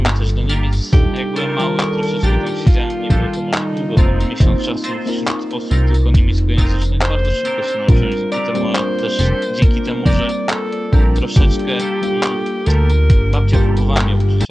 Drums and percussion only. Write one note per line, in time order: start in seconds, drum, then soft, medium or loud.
0.06 clap loud
0.06 closed hi-hat medium
0.06 tambourine soft
0.29 closed hi-hat soft
0.49 closed hi-hat medium
0.49 tambourine medium
0.73 closed hi-hat soft
0.73 tambourine soft
0.93 kick loud
0.93 closed hi-hat medium
0.93 tambourine soft
1.16 closed hi-hat soft
1.36 closed hi-hat medium
1.36 tambourine medium
1.60 closed hi-hat soft
1.60 tambourine soft
1.80 clap loud
1.80 closed hi-hat medium
1.80 tambourine soft
2.03 closed hi-hat soft
2.23 tambourine medium
2.47 closed hi-hat soft
2.47 tambourine soft
2.67 kick loud
2.67 closed hi-hat medium
2.67 tambourine soft
2.90 closed hi-hat soft
3.10 kick medium
3.10 closed hi-hat medium
3.10 tambourine medium
3.34 closed hi-hat soft
3.34 tambourine soft
3.54 clap loud
3.54 closed hi-hat medium
3.54 tambourine soft
3.77 closed hi-hat soft
3.97 kick loud
3.97 closed hi-hat medium
3.97 tambourine medium
4.20 closed hi-hat soft
4.20 tambourine soft
4.40 kick loud
4.40 closed hi-hat medium
4.40 tambourine soft
4.64 closed hi-hat soft
4.84 closed hi-hat medium
4.84 tambourine medium
5.07 closed hi-hat soft
5.07 tambourine soft
5.28 clap loud
5.28 closed hi-hat medium
5.28 tambourine soft
5.51 closed hi-hat soft
5.71 tambourine medium
5.94 closed hi-hat soft
5.94 tambourine soft
6.14 kick loud
6.14 closed hi-hat medium
6.14 tambourine soft
6.38 closed hi-hat soft
6.58 kick medium
6.58 closed hi-hat medium
6.58 tambourine medium
6.81 closed hi-hat soft
6.81 tambourine soft
7.01 clap loud
7.01 closed hi-hat medium
7.01 tambourine soft
7.25 closed hi-hat soft
7.45 closed hi-hat medium
7.45 tambourine medium
7.68 closed hi-hat soft
7.68 tambourine soft
7.88 kick loud
7.88 closed hi-hat medium
7.88 tambourine soft
8.12 closed hi-hat soft
8.32 closed hi-hat medium
8.32 tambourine medium
8.55 closed hi-hat soft
8.55 tambourine soft
8.75 clap loud
8.75 closed hi-hat medium
8.75 tambourine soft
8.99 closed hi-hat soft
9.19 tambourine medium
9.42 closed hi-hat soft
9.42 tambourine soft
9.62 kick loud
9.62 closed hi-hat medium
9.62 tambourine soft
9.86 closed hi-hat soft
10.06 kick medium
10.06 closed hi-hat medium
10.06 tambourine medium
10.29 closed hi-hat soft
10.29 tambourine soft
10.49 clap loud
10.49 closed hi-hat medium
10.49 tambourine soft
10.72 closed hi-hat soft
10.93 kick loud
10.93 closed hi-hat medium
10.93 tambourine medium
11.16 closed hi-hat soft
11.16 tambourine soft
11.36 kick loud
11.36 closed hi-hat medium
11.36 tambourine soft
11.59 closed hi-hat soft
11.80 closed hi-hat medium
11.80 tambourine medium
12.03 closed hi-hat soft
12.03 tambourine soft
12.23 clap loud
12.23 closed hi-hat medium
12.23 tambourine soft
12.46 closed hi-hat soft
12.66 closed hi-hat soft
12.66 tambourine medium
12.89 closed hi-hat soft
12.89 tambourine soft
13.10 kick loud
13.10 closed hi-hat medium
13.10 tambourine soft
13.33 closed hi-hat soft
13.53 kick medium
13.53 closed hi-hat medium
13.53 tambourine medium
13.77 closed hi-hat soft
13.77 tambourine soft
13.97 clap loud
13.97 closed hi-hat medium
13.97 tambourine soft
14.20 closed hi-hat soft
14.40 closed hi-hat medium
14.40 tambourine medium